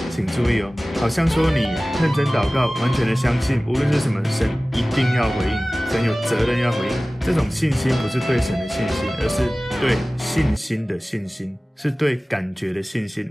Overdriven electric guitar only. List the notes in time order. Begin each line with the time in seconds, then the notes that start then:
0.27 A2 G3 B3 C#4
0.78 A2 G3 B3 C#4
1.27 A2 G3 B3 C#4
1.76 D3 F#3 C4 E4
2.26 D3 F#3 C4 E4
2.75 D3 F#3 C4 E4
3.25 D3 F#3 C4 E4
3.74 D3 F#3 C4 E4
4.25 D3 F#3 C4 E4
4.73 D3 F#3 C4 E4
5.23 D3 F#3 C4 E4
5.72 D3 F#3 C4 E4
6.23 D3 F#3 C4 E4
6.72 D3 F#3 C4 E4
7.21 D3 F#3 C4 E4
7.71 A2 G3 B3 C#4
8.21 A2 G3 B3 C#4
8.70 A2 G3 B3 C#4
9.20 A2 G3 B3 C#4
9.70 E3 G#3 D4 F#4
10.20 E3 G#3 D4 F#4